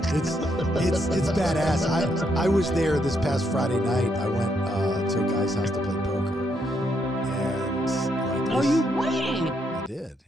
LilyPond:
<<
  \new Staff \with { instrumentName = "Analog synth pad" } { \time 4/4 \key e \minor \tempo 4 = 73 <g e' b' e''>1 | <g b g' d''>1 | <g c' g' e''>1 | }
  \new Staff \with { instrumentName = "Viola section" } { \time 4/4 \key e \minor << { g'1 | g'1 | e'1 | } \\ { c'4 b2. | b1 | c'1 | } >> }
  \new Staff \with { instrumentName = "Synth pluck" } { \time 4/4 \key e \minor e16 b16 e'16 e16 e'16 e'16 e16 e'16 e16 b16 b16 e16 e'16 e'16 e16 g16 | g16 d'16 g'16 g16 g'16 g'16 g16 g'16 g16 d'16 d'16 g16 g'16 g'16 g16 b16 | c16 g16 c'16 c16 c'16 c'16 c16 c'16 c16 g16 g16 c16 c'16 c'16 c16 e16 | }
  \new Staff \with { instrumentName = "Cello section" } { \clef bass \time 4/4 \key e \minor e,1 | g,1 | c1 | }
  \new Staff \with { instrumentName = "Analog synth bass" } { \clef bass \time 4/4 \key e \minor e,16 e16 e,16 e,16 e,16 e,16 e,16 e,16 e,16 e16 e16 e,16 e,16 e,16 e,16 e,16 | g,16 g16 g,16 g,16 g,16 g,16 g,16 g,16 g,16 g16 g16 g,16 g,16 g,16 g,16 g,16 | c,16 c16 c,16 c,16 c,16 c,16 c,16 c,16 c,16 c16 c16 c,16 c,16 c,16 c,16 c,16 | }
>>